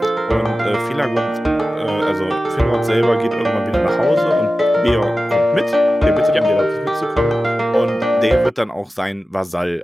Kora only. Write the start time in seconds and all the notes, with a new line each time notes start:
Already playing: F3 D4 F4 C5
0.02 A4
0.17 A#4
0.30 A#2
0.46 G5
0.59 F5
0.74 A#3
1.02 D#5
1.16 D4 G5
1.45 D#3
1.60 A4
1.88 D#4
2.02 A#4
2.31 G4
2.45 A4
2.59 A#2
2.74 G5
2.88 F5
3.03 A#3
3.31 D#5
3.45 D4 G5
3.74 F3
3.89 A#4
4.17 F4
4.59 A4
4.74 A#4
4.87 A#2
5.03 G5
5.17 F5
5.31 A#3
5.60 D#5
5.73 D4 G5
6.01 D#3
6.16 A4
6.45 D#4
6.59 A#4
6.87 G4
7.02 A4
7.17 A#2
7.31 G5
7.45 F5
7.59 A#3
7.88 D#5
8.02 D4 G5
8.31 F3
8.46 A#4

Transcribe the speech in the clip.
Und äh, Felagund, äh, also Finrod selber geht irgendwann wieder nach Hause und Beor kommt mit. Der bittet Ja. um die Erlaubnis mitzukommen. Und der wird dann auch sein Vasall.